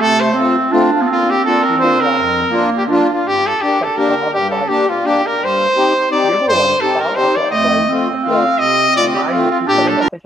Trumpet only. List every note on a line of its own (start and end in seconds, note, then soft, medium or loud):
0.01 0.22 A4 loud
0.20 0.37 C5 medium
0.95 1.09 F4 medium
1.12 1.32 F4 medium
1.30 1.45 G4 medium
1.45 1.64 A4 medium
1.63 1.78 A#4 medium
1.79 2.02 C5 medium
2.01 2.72 A#4 medium
2.77 2.83 G4 medium
2.93 3.09 F4 medium
3.14 3.29 F4 medium
3.27 3.49 G4 medium
3.47 3.63 A4 medium
3.61 3.85 G4 medium
3.84 3.99 A4 medium
3.97 4.33 A#4 medium
4.33 4.50 G4 medium
4.50 4.70 A4 medium
4.68 4.91 G4 medium
4.89 5.08 F4 medium
5.06 5.28 G4 medium
5.26 5.46 A#4 medium
5.44 6.11 C5 loud
6.12 6.44 D5 medium
6.48 6.83 C5 loud
6.81 7.02 A4 medium
7.00 7.17 A#4 medium
7.15 7.37 C5 medium
7.36 7.50 D5 medium
7.51 7.94 D#5 medium
8.24 8.60 F5 medium
8.59 8.95 D#5 loud
8.96 9.05 D5 loud
9.14 9.21 G4 medium
9.31 9.49 F4 medium
9.51 9.58 F4 medium
9.68 9.89 G4 loud
9.88 10.00 A4 medium
10.01 10.08 A#4 medium